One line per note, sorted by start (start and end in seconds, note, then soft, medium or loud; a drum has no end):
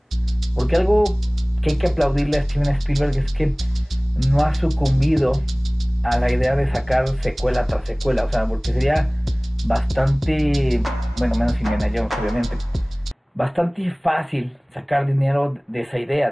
0.11 1.00 A#1 medium
0.11 shaker soft
0.28 shaker soft
0.43 shaker medium
0.59 shaker soft
0.75 shaker soft
1.06 1.95 A#1 medium
1.06 shaker medium
1.23 shaker soft
1.37 shaker soft
1.69 shaker medium
1.86 shaker soft
2.01 2.25 F1 medium
2.01 shaker soft
2.18 shaker soft
2.33 3.53 F1 medium
2.33 shaker medium
2.49 shaker soft
2.64 shaker soft
2.81 shaker soft
2.95 shaker medium
3.13 shaker soft
3.28 shaker soft
3.59 3.83 A#1 medium
3.59 shaker medium
3.75 shaker soft
3.90 5.11 A#1 medium
3.90 shaker soft
4.22 shaker medium
4.39 shaker soft
4.54 shaker soft
4.71 shaker soft
4.85 shaker medium
5.02 shaker soft
5.16 6.05 A#1 medium
5.16 kick loud
5.16 shaker soft
5.34 shaker soft
5.48 shaker medium
5.65 shaker soft
5.80 shaker soft
6.11 7.00 A#1 medium
6.11 shaker medium
6.28 shaker soft
6.43 kick medium
6.43 shaker soft
6.75 kick medium
6.75 shaker medium
6.91 shaker soft
7.06 7.30 F1 medium
7.06 shaker soft
7.23 shaker soft
7.38 8.58 F1 medium
7.38 shaker medium
7.54 shaker soft
7.69 kick loud
7.69 shaker soft
7.86 shaker soft
8.01 shaker medium
8.17 shaker soft
8.32 shaker soft
8.64 8.88 A#1 medium
8.64 shaker medium
8.81 shaker soft
8.96 10.16 A#1 medium
8.96 kick medium
8.96 shaker soft
9.27 kick loud
9.27 shaker medium
9.44 shaker soft
9.59 shaker soft
9.76 shaker soft
9.90 kick loud
9.90 shaker medium
10.07 shaker soft
10.22 11.11 A#1 medium
10.22 kick loud
10.22 shaker soft
10.39 shaker soft
10.54 shaker medium
10.71 shaker soft
10.86 clap medium
10.86 shaker soft
11.02 shaker soft
11.17 12.05 A#1 medium
11.17 shaker medium
11.34 shaker soft
11.48 kick medium
11.48 shaker soft
11.65 clap soft
11.65 shaker soft
11.80 kick loud
11.80 shaker medium
11.96 shaker soft
12.11 12.35 F1 medium
12.11 clap loud
12.11 shaker soft
12.28 shaker soft
12.43 13.11 F1 medium
12.43 shaker medium
12.60 shaker soft
12.75 kick loud
12.75 shaker soft
12.91 shaker soft
13.06 shaker medium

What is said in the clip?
Porque algo que hay que aplaudirle a Steven Spielberg es que no ha sucumbido a la idea de sacar secuela tras secuela, o sea, porque sería bastante, bueno, menos Indiana Jones, obviamente, bastante fácil sacar dinero de esa idea.